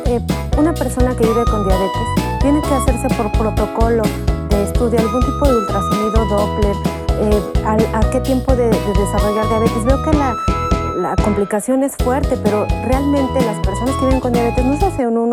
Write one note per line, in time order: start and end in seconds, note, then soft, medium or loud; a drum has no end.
0.05 0.16 B1 medium
0.05 0.29 F#5 medium
0.05 kick medium
0.05 closed hi-hat medium
0.05 tambourine soft
0.18 0.28 E2 medium
0.28 0.49 C#2 medium
0.28 0.40 B3 medium
0.28 0.40 E4 medium
0.28 0.40 G#4 medium
0.28 0.41 B4 medium
0.28 0.74 E5 medium
0.28 snare medium
0.28 closed hi-hat medium
0.28 tambourine loud
0.52 0.92 B1 loud
0.52 0.90 B3 medium
0.52 0.90 D#4 medium
0.52 0.90 F#4 medium
0.52 0.58 D5 medium
0.52 kick loud
0.52 open hi-hat soft
0.52 tambourine soft
0.58 0.93 D#5 loud
0.65 closed hi-hat medium
0.76 closed hi-hat medium
0.76 tambourine loud
0.88 snare soft
0.99 1.39 B1 medium
0.99 1.18 B3 medium
0.99 1.18 D#4 medium
0.99 1.18 F#4 medium
0.99 1.18 D#5 medium
0.99 kick medium
0.99 closed hi-hat medium
0.99 tambourine medium
1.11 closed hi-hat medium
1.23 1.33 B3 medium
1.23 1.41 B3 medium
1.23 1.41 D#4 medium
1.23 1.34 D#4 medium
1.23 1.41 F#4 medium
1.23 1.34 F#4 medium
1.23 1.34 B4 medium
1.23 1.42 D#5 medium
1.23 1.68 D#6 loud
1.23 snare loud
1.23 closed hi-hat medium
1.23 tambourine loud
1.47 1.76 A1 medium
1.47 1.65 B3 medium
1.47 1.65 D#4 medium
1.47 1.65 F#4 medium
1.47 1.65 D#5 medium
1.47 kick medium
1.47 closed hi-hat medium
1.47 tambourine medium
1.70 1.88 B3 medium
1.70 1.88 D#4 medium
1.70 1.88 F#4 medium
1.70 1.88 D#5 loud
1.70 2.15 B5 medium
1.70 kick medium
1.70 closed hi-hat medium
1.70 tambourine medium
1.94 2.04 G#1 medium
1.94 2.12 B3 medium
1.94 2.12 D#4 medium
1.94 2.12 F#4 medium
1.94 2.12 D#5 medium
1.94 closed hi-hat medium
1.94 tambourine soft
2.07 2.16 F#1 medium
2.17 2.37 B1 medium
2.17 2.27 B3 medium
2.17 2.35 B3 medium
2.17 2.27 D#4 medium
2.17 2.35 D#4 medium
2.17 2.28 F#4 medium
2.17 2.36 F#4 medium
2.17 2.35 A4 medium
2.17 2.28 B4 medium
2.17 2.43 A5 medium
2.17 snare loud
2.17 closed hi-hat medium
2.17 tambourine loud
2.40 2.60 C2 medium
2.40 2.59 B3 medium
2.40 2.59 D#4 medium
2.40 2.58 F#4 medium
2.40 2.59 D#5 medium
2.40 2.67 B5 medium
2.40 kick loud
2.40 open hi-hat soft
2.40 tambourine soft
2.63 2.84 C#2 medium
2.63 2.81 C#4 medium
2.63 2.81 E4 medium
2.63 2.82 G#4 medium
2.63 2.82 E5 loud
2.63 2.87 C#6 loud
2.63 closed hi-hat medium
2.63 tambourine loud
2.86 3.26 B1 medium
2.86 3.04 C#4 medium
2.86 3.04 E4 medium
2.86 3.05 G#4 medium
2.86 3.05 E5 medium
2.86 3.77 G#5 medium
2.86 kick loud
2.86 closed hi-hat medium
2.86 tambourine medium
3.09 3.28 C#4 medium
3.09 3.21 C#4 medium
3.09 3.28 E4 medium
3.09 3.21 E4 medium
3.09 3.28 G#4 medium
3.09 3.22 G#4 loud
3.09 3.22 C#5 medium
3.09 3.28 E5 medium
3.09 snare loud
3.09 closed hi-hat medium
3.09 tambourine medium
3.33 3.63 A1 medium
3.33 3.52 C#4 medium
3.33 3.51 E4 medium
3.33 3.52 G#4 medium
3.33 3.52 E5 medium
3.33 kick medium
3.33 closed hi-hat medium
3.33 tambourine medium
3.57 3.75 C#4 loud
3.57 3.75 E4 medium
3.57 3.75 G#4 loud
3.57 3.75 E5 loud
3.57 kick medium
3.57 closed hi-hat medium
3.57 tambourine medium
3.80 3.91 G#1 medium
3.80 3.99 C#4 medium
3.80 3.99 E4 medium
3.80 3.99 G#4 medium
3.80 3.99 C#5 medium
3.80 kick medium
3.80 closed hi-hat medium
3.80 tambourine medium
3.94 4.03 C#2 medium
4.04 4.25 B1 medium
4.04 4.14 C#4 medium
4.04 4.22 C#4 medium
4.04 4.14 E4 medium
4.04 4.22 E4 medium
4.04 4.22 G#4 medium
4.04 4.15 G#4 medium
4.04 4.15 C#5 medium
4.04 4.22 E5 medium
4.04 snare loud
4.04 closed hi-hat medium
4.04 tambourine loud
4.27 4.47 D#2 medium
4.27 4.46 C#4 medium
4.27 4.46 E4 medium
4.27 4.46 G#4 medium
4.27 4.46 E5 medium
4.27 kick medium
4.27 closed hi-hat medium
4.27 tambourine soft
4.51 4.71 E2 medium
4.51 4.70 B3 loud
4.51 4.70 E4 loud
4.51 4.70 G#4 loud
4.51 4.70 E5 loud
4.51 kick loud
4.51 closed hi-hat medium
4.51 tambourine loud
4.74 5.14 D#2 medium
4.74 4.92 B3 medium
4.74 4.92 E4 medium
4.74 4.93 G#4 medium
4.74 4.93 C#5 medium
4.74 kick medium
4.74 closed hi-hat medium
4.74 tambourine medium
4.98 5.16 B3 medium
4.98 5.08 B3 medium
4.98 5.16 E4 medium
4.98 5.08 E4 medium
4.98 5.16 G#4 medium
4.98 5.09 G#4 medium
4.98 5.09 B4 medium
4.98 5.16 E5 medium
4.98 snare loud
4.98 closed hi-hat medium
4.98 tambourine loud
5.03 5.44 D#6 loud
5.21 5.51 C#2 medium
5.21 5.40 B3 medium
5.21 5.40 E4 medium
5.21 5.40 G#4 medium
5.21 5.40 E5 medium
5.21 kick medium
5.21 closed hi-hat medium
5.21 tambourine medium
5.45 5.64 B3 medium
5.45 5.63 E4 medium
5.45 5.63 G#4 medium
5.45 5.64 E5 loud
5.45 5.68 E6 loud
5.45 kick medium
5.45 closed hi-hat medium
5.45 tambourine loud
5.68 5.78 B1 medium
5.68 5.87 B3 medium
5.68 5.87 E4 medium
5.68 5.87 G#4 medium
5.68 5.87 E5 medium
5.68 6.19 D#6 loud
5.68 closed hi-hat medium
5.68 tambourine medium
5.80 5.90 E2 medium
5.91 6.02 B3 medium
5.91 6.10 B3 medium
5.91 6.02 E4 medium
5.91 6.10 E4 medium
5.91 6.02 G#4 medium
5.91 6.10 G#4 medium
5.91 6.03 B4 medium
5.91 6.10 E5 medium
5.91 snare medium
5.91 closed hi-hat medium
5.91 tambourine loud
6.04 muted fingered electric bass stroke soft
6.15 6.35 C#2 medium
6.15 6.34 B3 medium
6.15 6.34 E4 medium
6.15 6.34 G#4 medium
6.15 6.34 E5 medium
6.15 7.10 B5 medium
6.15 kick medium
6.15 closed hi-hat medium
6.15 tambourine soft
6.29 closed hi-hat soft
6.38 6.57 E2 medium
6.38 6.56 B3 medium
6.38 6.56 E4 medium
6.38 6.56 G#4 medium
6.38 6.56 E5 loud
6.38 closed hi-hat medium
6.38 tambourine loud
6.62 7.01 D#2 medium
6.62 6.80 B3 medium
6.62 6.80 E4 medium
6.62 6.80 G#4 medium
6.62 6.80 E5 medium
6.62 kick medium
6.62 closed hi-hat medium
6.62 tambourine medium
6.73 closed hi-hat medium
6.84 6.95 B3 medium
6.84 7.03 B3 medium
6.84 7.03 E4 medium
6.84 6.96 E4 medium
6.84 7.03 G#4 medium
6.84 6.96 G#4 medium
6.84 6.96 B4 medium
6.84 7.03 E5 medium
6.84 snare loud
6.84 closed hi-hat medium
6.84 tambourine medium
7.09 7.38 C#2 medium
7.09 7.27 B3 medium
7.09 7.27 E4 medium
7.09 7.27 G#4 medium
7.09 7.26 E5 loud
7.09 kick loud
7.09 closed hi-hat medium
7.09 tambourine medium
7.21 snare soft
7.31 7.49 B3 loud
7.31 7.49 E4 loud
7.31 7.50 G#4 loud
7.31 7.50 C#5 loud
7.31 kick medium
7.31 closed hi-hat medium
7.31 tambourine loud
7.55 7.65 B1 medium
7.55 7.73 B3 medium
7.55 7.73 E4 medium
7.55 7.73 G#4 medium
7.55 7.73 E5 loud
7.55 kick medium
7.55 closed hi-hat medium
7.55 tambourine medium
7.68 7.77 E2 medium
7.78 7.98 C#2 medium
7.78 7.96 B3 medium
7.78 7.89 B3 medium
7.78 7.97 E4 medium
7.78 7.89 E4 medium
7.78 7.96 G#4 medium
7.78 7.89 G#4 medium
7.78 7.90 B4 medium
7.78 7.96 E5 medium
7.78 snare loud
7.78 closed hi-hat medium
7.78 tambourine loud
8.02 8.41 B1 loud
8.02 8.40 B3 medium
8.02 8.40 D#4 medium
8.02 8.40 F#4 medium
8.02 8.40 D#5 loud
8.02 kick loud
8.02 closed hi-hat medium
8.02 tambourine soft
8.25 closed hi-hat medium
8.25 tambourine loud
8.48 8.88 B1 medium
8.48 8.66 B3 medium
8.48 8.66 D#4 medium
8.48 8.66 F#4 medium
8.48 8.66 D#5 medium
8.48 kick loud
8.48 closed hi-hat medium
8.48 tambourine medium
8.72 8.90 B3 medium
8.72 8.83 B3 medium
8.72 8.90 D#4 medium
8.72 8.83 D#4 medium
8.72 8.90 F#4 medium
8.72 8.83 F#4 medium
8.72 8.83 B4 medium
8.72 8.90 D#5 medium
8.72 9.21 B5 medium
8.72 snare loud
8.72 closed hi-hat medium
8.72 tambourine loud
8.95 9.25 A1 medium
8.95 9.13 B3 medium
8.95 9.13 D#4 medium
8.95 9.13 F#4 medium
8.95 9.13 D#5 medium
8.95 kick medium
8.95 closed hi-hat medium
8.95 tambourine medium
9.17 9.36 B3 medium
9.17 9.36 D#4 medium
9.17 9.36 F#4 medium
9.17 9.36 D#5 loud
9.17 9.84 C#6 medium
9.17 kick medium
9.17 closed hi-hat medium
9.17 tambourine medium
9.42 9.53 G#1 medium
9.42 9.60 B3 medium
9.42 9.60 D#4 medium
9.42 9.60 F#4 medium
9.42 9.60 D#5 medium
9.42 closed hi-hat medium
9.42 tambourine soft
9.56 9.65 F#1 medium
9.65 9.86 B1 medium
9.65 9.76 B3 medium
9.65 9.84 B3 medium
9.65 9.76 D#4 medium
9.65 9.84 D#4 medium
9.65 9.84 F#4 medium
9.65 9.76 F#4 medium
9.65 9.77 B4 medium
9.65 9.84 D#5 medium
9.65 snare loud
9.65 closed hi-hat medium
9.65 tambourine loud
9.84 9.91 D6 medium
9.89 10.09 D#2 medium
9.89 10.07 B3 medium
9.89 10.07 D#4 medium
9.89 10.07 F#4 medium
9.89 10.07 D#5 medium
9.89 10.13 D#6 medium
9.89 kick loud
9.89 closed hi-hat medium
9.89 tambourine soft
10.12 10.29 E1 loud
10.12 10.28 B3 medium
10.12 10.28 B3 loud
10.12 10.28 E4 loud
10.12 10.29 E4 medium
10.12 10.28 G#4 loud
10.12 10.29 G#4 medium
10.12 10.29 B4 medium
10.12 10.28 E5 medium
10.12 11.50 E6 loud
10.12 kick loud
10.12 snare loud
10.12 crash medium
10.48 10.64 E1 loud
10.48 10.64 B3 medium
10.48 10.64 B3 loud
10.48 10.64 E4 medium
10.48 10.64 E4 loud
10.48 10.64 G#4 medium
10.48 10.65 G#4 loud
10.48 10.64 B4 medium
10.48 10.65 B4 loud
10.48 kick loud
10.48 snare loud
10.71 10.87 E1 loud
10.71 10.87 B3 medium
10.71 10.87 E4 medium
10.71 10.88 E4 medium
10.71 10.87 G#4 medium
10.71 10.88 G#4 medium
10.71 10.88 B4 medium
10.71 10.87 E5 medium
10.71 kick loud
10.71 snare loud
11.18 11.34 E1 loud
11.18 11.34 B3 medium
11.18 11.34 E4 loud
11.18 11.34 E4 medium
11.18 11.34 G#4 loud
11.18 11.35 G#4 medium
11.18 11.35 B4 medium
11.18 11.34 E5 medium
11.18 kick loud
11.18 snare medium
11.18 crash medium
11.99 12.29 E2 medium
11.99 12.18 B3 loud
11.99 12.18 E4 medium
11.99 12.18 G#4 loud
11.99 12.18 E5 loud
11.99 kick loud
11.99 closed hi-hat medium
11.99 tambourine loud
12.23 12.41 B3 medium
12.23 12.41 E4 medium
12.23 12.42 G#4 medium
12.23 12.42 D#5 medium
12.23 kick medium
12.23 closed hi-hat medium
12.23 tambourine medium
12.35 12.45 F#2 medium
12.35 closed hi-hat medium
12.46 12.66 G#2 medium
12.46 12.57 B3 medium
12.46 12.65 B3 medium
12.46 12.57 E4 medium
12.46 12.65 E4 medium
12.46 12.58 G#4 medium
12.46 12.65 G#4 medium
12.46 12.58 B4 medium
12.46 12.65 E5 medium
12.46 12.96 G#5 medium
12.46 snare loud
12.46 closed hi-hat medium
12.46 tambourine medium
12.69 12.90 F#2 medium
12.69 12.89 B3 medium
12.69 12.89 E4 medium
12.69 12.89 G#4 medium
12.69 12.89 E5 medium
12.69 kick medium
12.69 closed hi-hat medium
12.69 tambourine soft
12.92 13.22 E2 medium
12.92 13.12 B3 medium
12.92 13.12 E4 medium
12.92 13.12 G#4 medium
12.92 13.12 D#5 medium
12.92 13.64 B5 medium
12.92 kick medium
12.92 closed hi-hat medium
12.92 tambourine medium
13.16 13.35 B3 medium
13.16 13.35 E4 medium
13.16 13.35 G#4 medium
13.16 13.35 E5 loud
13.16 closed hi-hat medium
13.16 tambourine medium
13.29 13.39 E2 medium
13.40 13.61 E3 medium
13.40 13.58 B3 medium
13.40 13.51 B3 medium
13.40 13.58 E4 medium
13.40 13.51 E4 medium
13.40 13.59 G#4 medium
13.40 13.52 G#4 medium
13.40 13.52 B4 medium
13.40 13.59 E5 loud
13.40 snare medium
13.40 closed hi-hat medium
13.40 tambourine medium
13.62 13.84 B1 medium
13.62 13.81 B3 medium
13.62 13.81 E4 medium
13.62 13.81 G#4 medium
13.62 13.82 C#5 medium
13.62 13.87 B5 medium
13.62 kick medium
13.62 closed hi-hat medium
13.62 tambourine soft
13.76 closed hi-hat soft
13.86 14.17 E1 loud
13.86 14.05 C#4 medium
13.86 14.05 E4 medium
13.86 14.05 G#4 medium
13.86 14.05 E5 loud
13.86 14.10 C#6 loud
13.86 closed hi-hat medium
13.86 tambourine medium
14.00 snare soft
14.10 14.29 C#4 medium
14.10 14.29 E4 medium
14.10 14.29 G#4 medium
14.10 14.29 E5 medium
14.10 14.18 A5 medium
14.10 kick medium
14.10 closed hi-hat medium
14.10 tambourine medium
14.23 14.33 G#1 medium
14.23 closed hi-hat medium
14.32 14.55 B1 loud
14.32 14.52 C#4 medium
14.32 14.45 C#4 medium
14.32 14.52 E4 medium
14.32 14.45 E4 medium
14.32 14.52 G#4 medium
14.32 14.45 G#4 medium
14.32 14.46 C#5 medium
14.32 14.52 E5 medium
14.32 14.99 G#5 medium
14.32 snare loud
14.32 closed hi-hat medium
14.32 tambourine loud
14.57 14.77 A1 medium
14.57 14.76 C#4 medium
14.57 14.76 E4 medium
14.57 14.76 G#4 medium
14.57 14.76 C#5 medium
14.57 kick medium
14.57 closed hi-hat medium
14.57 tambourine medium
14.71 snare soft
14.80 14.99 G#1 loud
14.80 14.99 C#4 medium
14.80 14.99 E4 medium
14.80 14.99 G#4 medium
14.80 14.99 E5 medium
14.80 kick medium
14.80 closed hi-hat medium
14.80 tambourine medium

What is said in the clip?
Eh, una persona que vive con diabetes tiene que hacerse por protocolo de estudio algún tipo de ultrasonido Doppler. Eh, ¿A qué tiempo de, desarrollar diabetes? Veo que la, complicación es fuerte, pero realmente las personas que viven con diabetes no se hacen un